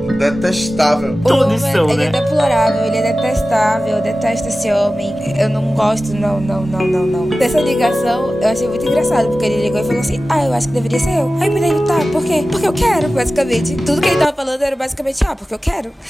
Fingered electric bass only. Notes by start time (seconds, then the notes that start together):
Already playing: F#1
1.12 A1
5.26 C#2
5.76 D2
8.88 D2
9.91 C#2
11.97 E2
13.53 E2
14.05 F#1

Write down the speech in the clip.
Detestável. Todos Roman, são, ele né? é deplorável, ele é detestável, eu detesto esse homem. Eu não gosto, não, não, não, não, não. Dessa ligação, eu achei muito engraçado, porque ele ligou e falou assim: Ah, eu acho que deveria ser eu. Aí pra ele, tá, por quê? Porque eu quero, basicamente. Tudo que ele tava falando era basicamente, ah, porque eu quero.